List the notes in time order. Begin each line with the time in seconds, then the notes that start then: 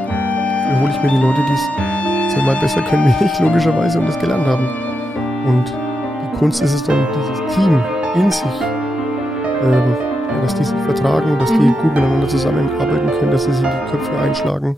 Already playing: A#2 C4 D4 D#4
0.08 G2 A#3 G5
0.37 D4
0.65 C4 D#4
0.93 D4
1.08 A5
1.21 C4 D4 A#5
1.49 D4
1.76 G2 D#4 A5
2.04 D#4 F4
2.32 D#4 F4
2.61 D#4
2.88 D4 G5
3.17 D#4
3.44 A#2 D4 F5
3.73 D4
4.01 C4 D#4 D5
4.29 D4
4.58 A#3 C4
4.87 D4
5.15 A#2 D4 G4
5.45 D4
5.73 D4 D#4
6.03 C4 D4
6.32 A#3 C4
6.60 D4 D5
6.89 A2 A3 D#4 C5
7.05 A3 C4
7.18 D#4
7.27 C4
7.33 A4
7.46 D#4
7.61 C4
7.65 A4
7.75 A3
7.84 C4 C5
8.03 D#4 A4 A5
8.18 A4
8.23 D#4
8.32 D#4 G5
8.42 C4
8.60 A2 C4 D4 F5
8.74 D4
8.79 A3
8.89 F4
8.98 C4
9.04 A4
9.17 D4 F4
9.30 D4
9.36 A4
9.44 C4 D#5
9.54 D4 C5
9.72 F4 A4 D5
9.85 A4
9.91 D4
10.00 F4 D#5
10.11 C4 D4
10.28 A#2 D4 G4 D5
10.41 G4
10.48 G3
10.56 A4
10.66 A#3 A#4
10.84 G4 A4
10.98 G4
11.04 A4
11.13 D4
11.22 G4 A#4
11.40 A4 A#5
11.53 A#4
11.59 G4
11.67 A4 A5
11.78 A#3 G4
11.95 D2 D4 F4 G5
12.09 F4
12.15 A2
12.23 A4
12.33 C4 C5
12.51 F4 A4
12.65 F4
12.70 A4
12.80 D4 F5
12.89 C5
12.94 F4
13.07 A4 D5
13.23 C5
13.27 F4
13.36 A4
13.45 C4 F4
13.62 A1 C4 D#4 F5
13.77 D#4
13.82 A2
13.91 A4
14.01 C4
14.05 C5
14.18 D#4 A4 D#5
14.33 D#4
14.38 A4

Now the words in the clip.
Dafür hole ich mir die Leute, die es zehnmal besser können wie ich, logischerweise, und das gelernt haben. Und die Kunst ist es dann, dieses Team in sich ähm, ja, dass die sich vertragen, dass mhm. die gut miteinander zusammenarbeiten können, dass sie sich in die Köpfe einschlagen